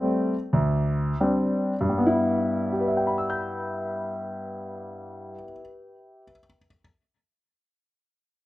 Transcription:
0.00 0.33 G3 medium
0.00 0.33 A3 soft
0.00 0.33 C4 medium
0.53 1.13 D2 medium
1.21 1.72 G3 soft
1.21 1.73 C4 soft
1.21 1.72 D4 medium
1.81 5.34 G2 medium
1.89 5.42 G3 soft
1.98 5.51 B3 soft
2.07 5.60 E4 medium
2.72 6.21 G4 soft
2.80 6.29 B4 soft
2.88 6.37 E5 soft
2.97 6.46 G5 soft
3.07 6.56 B5 soft
3.18 6.67 E6 soft
3.30 6.79 G6 soft

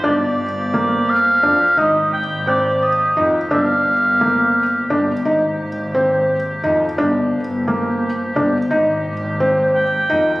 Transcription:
0.00 0.18 G1 medium
0.00 8.67 A#3 medium
0.00 0.45 D4 medium
0.00 6.94 G4 medium
0.04 1.76 F3 medium
0.04 1.11 D5 medium
0.38 1.27 G1 medium
0.74 1.15 A#3 medium
1.10 1.80 F5 medium
1.43 1.72 F2 medium
1.43 1.64 D4 medium
1.77 1.92 G#1 medium
1.77 3.49 C3 medium
1.77 2.19 D#4 medium
1.77 2.13 D#5 medium
2.12 3.01 G#1 medium
2.12 2.50 G5 loud
2.47 2.89 C4 medium
2.47 2.84 D5 medium
2.83 3.25 D#5 medium
3.16 3.46 F2 medium
3.16 3.37 D#4 medium
3.51 3.66 G1 medium
3.51 5.08 F3 medium
3.51 3.92 D4 medium
3.51 4.86 F5 medium
3.86 4.74 G1 medium
4.21 4.62 A#3 medium
4.90 5.19 G1 medium
4.90 5.11 D4 medium
5.24 5.39 G#1 medium
5.24 6.96 C3 medium
5.24 5.67 D#4 medium
5.59 6.47 G#1 medium
5.94 6.36 C4 medium
6.63 6.93 F2 medium
6.63 6.84 D#4 medium
6.98 7.12 G1 medium
6.98 8.69 F3 medium
6.98 7.40 D4 medium
6.98 10.40 G4 medium
7.33 8.21 G1 medium
7.68 8.09 A#3 medium
8.36 8.66 G1 medium
8.36 8.57 D4 medium
8.71 8.86 G#1 medium
8.71 10.40 C3 medium
8.71 10.40 A#3 medium
8.71 9.12 D#4 medium
9.05 9.94 G#1 medium
9.40 9.82 C4 medium
9.75 10.40 G5 loud
10.09 10.39 F2 medium
10.09 10.30 D#4 medium

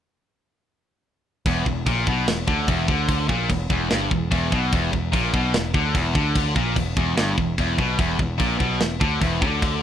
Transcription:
1.46 1.65 E1 medium
1.46 1.66 E2 loud
1.46 kick loud
1.46 crash medium
1.66 1.86 E1 medium
1.66 1.83 E2 medium
1.66 kick medium
1.86 2.06 A#1 loud
1.86 2.07 A#2 loud
1.86 kick loud
1.86 crash medium
2.07 2.27 B1 medium
2.07 2.28 B2 loud
2.07 kick loud
2.27 2.47 E1 medium
2.27 2.44 E2 medium
2.27 snare loud
2.27 crash medium
2.47 2.67 D2 medium
2.47 2.68 D3 loud
2.47 kick loud
2.67 2.87 E1 medium
2.67 2.88 E2 loud
2.67 kick loud
2.67 crash medium
2.88 3.27 D2 loud
2.88 3.28 D3 loud
2.88 kick loud
3.09 kick loud
3.09 crash medium
3.28 3.49 A#1 loud
3.28 3.49 A#2 loud
3.28 kick loud
3.50 3.69 E1 medium
3.50 3.67 E2 medium
3.50 kick medium
3.50 crash medium
3.69 3.89 E1 medium
3.69 3.89 E2 loud
3.69 kick loud
3.90 4.11 G1 medium
3.90 4.11 G2 loud
3.90 snare loud
3.90 crash soft
4.11 4.31 E1 medium
4.11 4.28 E2 medium
4.11 kick medium
4.31 4.51 E1 loud
4.31 4.52 E2 loud
4.31 kick loud
4.31 crash medium
4.51 4.72 B1 loud
4.51 4.72 B2 medium
4.51 kick loud
4.72 4.92 E1 loud
4.72 4.91 E2 loud
4.72 kick loud
4.72 crash medium
4.93 5.12 E1 medium
4.93 5.10 E2 medium
4.93 kick medium
5.12 5.32 A#1 loud
5.12 5.33 A#2 loud
5.12 kick loud
5.12 crash medium
5.33 5.53 B1 loud
5.33 5.54 B2 loud
5.33 kick loud
5.54 5.73 E1 medium
5.54 5.71 E2 medium
5.54 snare loud
5.54 crash medium
5.74 5.94 D2 loud
5.74 5.95 D3 loud
5.74 kick loud
5.94 6.14 E1 loud
5.94 6.14 E2 loud
5.94 kick loud
5.94 crash medium
6.14 6.53 D2 medium
6.14 6.55 D3 loud
6.14 kick loud
6.36 kick loud
6.36 crash medium
6.55 6.75 A#1 medium
6.55 6.76 A#2 loud
6.55 kick loud
6.76 6.96 E1 medium
6.76 6.93 E2 medium
6.76 kick medium
6.76 crash medium
6.97 7.16 E1 loud
6.97 7.16 E2 loud
6.97 kick loud
7.16 7.36 G1 medium
7.16 7.37 G2 loud
7.16 snare loud
7.16 crash medium
7.38 7.57 E1 medium
7.38 7.54 E2 medium
7.38 kick medium
7.58 7.77 E1 loud
7.58 7.78 E2 loud
7.58 kick loud
7.58 crash medium
7.78 7.98 B1 medium
7.78 7.98 B2 loud
7.78 kick loud
7.99 8.18 E1 loud
7.99 8.19 E2 loud
7.99 kick loud
7.99 crash medium
8.19 8.38 E1 medium
8.19 8.36 E2 medium
8.19 kick medium
8.38 8.59 A#1 loud
8.38 8.58 A#2 loud
8.38 kick loud
8.38 crash medium
8.59 8.79 B1 loud
8.59 8.79 B2 loud
8.59 kick loud
8.80 8.99 E1 medium
8.80 8.97 E2 medium
8.80 snare loud
8.80 crash medium
9.01 9.20 D2 medium
9.01 9.21 D3 loud
9.01 kick loud
9.20 9.40 E1 medium
9.20 9.41 E2 loud
9.20 kick loud
9.20 crash medium
9.41 9.79 D2 medium
9.41 9.81 D3 loud
9.41 kick loud
9.62 kick loud
9.62 crash medium

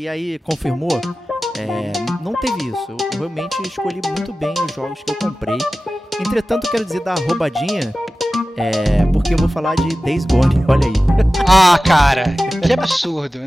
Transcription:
0.51 kick loud
0.51 closed hi-hat soft
0.64 0.74 F4 medium
0.90 1.00 F4 medium
0.90 closed hi-hat medium
1.03 1.10 F3 medium
1.03 kick loud
1.03 closed hi-hat soft
1.29 1.36 C5 medium
1.42 1.49 A#4 medium
1.42 closed hi-hat medium
1.55 kick loud
1.55 closed hi-hat soft
1.68 1.78 F4 medium
1.94 2.04 F4 medium
1.94 closed hi-hat medium
2.07 2.14 F3 medium
2.07 kick loud
2.07 closed hi-hat soft
2.34 2.40 C5 medium
2.47 2.53 A#4 medium
2.47 closed hi-hat medium
2.60 kick loud
2.60 closed hi-hat soft
2.73 2.83 G4 medium
2.99 3.09 G4 medium
2.99 closed hi-hat medium
3.12 3.19 G3 medium
3.12 kick loud
3.12 closed hi-hat soft
3.38 3.45 D5 medium
3.51 3.58 C5 medium
3.51 closed hi-hat medium
3.64 kick loud
3.64 closed hi-hat soft
3.77 3.87 G4 medium
3.90 kick medium
4.03 4.13 G4 medium
4.03 closed hi-hat medium
4.16 4.23 G3 medium
4.16 kick loud
4.16 closed hi-hat soft
4.43 4.49 D5 medium
4.56 4.62 C5 medium
4.56 closed hi-hat medium
4.69 kick loud
4.69 closed hi-hat soft
4.82 4.92 G#4 medium
5.08 5.18 G#4 medium
5.08 closed hi-hat medium
5.21 5.28 G#3 medium
5.21 kick loud
5.21 closed hi-hat soft
5.47 5.54 D#5 medium
5.60 5.67 D5 medium
5.60 closed hi-hat medium
5.73 kick loud
5.73 closed hi-hat soft
5.86 5.96 G#4 medium
6.12 6.22 G#4 medium
6.12 closed hi-hat medium
6.25 6.32 G#3 medium
6.25 kick loud
6.25 closed hi-hat soft
6.51 6.58 D#5 medium
6.64 6.71 D5 medium
6.64 closed hi-hat medium
6.77 kick loud
6.77 closed hi-hat soft
6.90 7.00 A#4 medium
7.16 7.26 A#4 medium
7.16 closed hi-hat medium
7.29 7.36 A#3 medium
7.29 kick loud
7.29 closed hi-hat soft
7.55 7.62 F5 medium
7.68 7.75 D#5 medium
7.68 closed hi-hat medium
7.82 kick loud
7.82 closed hi-hat soft
7.94 8.04 A#4 medium
8.08 kick medium
8.21 8.30 A#4 medium
8.21 closed hi-hat medium
8.33 8.40 A#3 medium
8.33 kick loud
8.33 closed hi-hat soft
8.60 8.66 F5 medium
8.73 8.79 D#5 medium
8.73 closed hi-hat medium
8.86 9.13 F1 medium
8.86 kick loud
8.86 closed hi-hat soft
8.99 9.09 F4 medium
8.99 high conga medium
9.12 9.20 G#1 medium
9.25 9.35 F1 soft
9.25 9.35 F4 medium
9.25 closed hi-hat medium
9.38 9.46 F1 medium
9.38 9.45 F3 medium
9.38 kick loud
9.38 closed hi-hat soft
9.38 high conga medium
9.64 9.71 C5 medium
9.77 9.84 A#4 medium
9.77 closed hi-hat medium
9.77 high conga medium
9.90 kick loud
9.90 closed hi-hat soft
10.03 10.13 F4 medium
10.17 high conga medium
10.29 10.61 C2 medium
10.29 10.39 F4 medium
10.29 closed hi-hat medium
10.42 10.49 F3 medium
10.42 kick loud
10.42 closed hi-hat soft
10.56 high conga medium
10.68 10.85 C2 medium
10.68 10.75 C5 medium
10.82 10.88 A#4 medium
10.82 closed hi-hat medium
10.95 11.22 G1 medium
10.95 kick loud
10.95 closed hi-hat soft
11.08 11.18 G4 medium
11.08 high conga medium
11.21 11.29 A#1 medium
11.34 11.44 G1 soft
11.34 11.44 G4 medium
11.34 closed hi-hat medium
11.47 11.55 G1 medium
11.47 11.53 G3 medium
11.47 kick loud
11.47 closed hi-hat soft
11.47 high conga medium
11.73 11.79 D5 medium
11.86 11.93 C5 medium
11.86 closed hi-hat medium
11.86 high conga medium
11.99 12.07 G1 medium
11.99 kick loud
11.99 closed hi-hat soft
12.12 12.22 G4 medium
12.25 kick medium
12.25 high conga medium
12.38 12.48 G4 loud
12.38 closed hi-hat medium
12.51 12.58 G3 medium
12.51 kick loud
12.51 closed hi-hat soft
12.64 high conga medium
12.77 12.84 D5 medium
12.90 12.97 C5 medium
12.90 closed hi-hat medium

